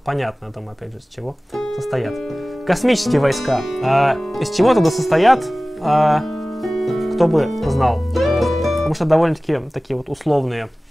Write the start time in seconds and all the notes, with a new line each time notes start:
1.52 E2 G#4
2.04 D4
2.30 E3
2.80 G#3
3.06 B2 B3
3.32 D4
3.57 F#4
3.83 E3 G#3
4.34 G#4
4.59 B2 E4
4.85 F#4
5.10 D#4
5.36 D#3
5.84 A3
6.11 F#2 D#4
6.63 F#4
6.87 D#3 A3
7.38 A4
7.62 E2 B4
8.15 E4 D5
8.40 G#3 B4
8.64 D5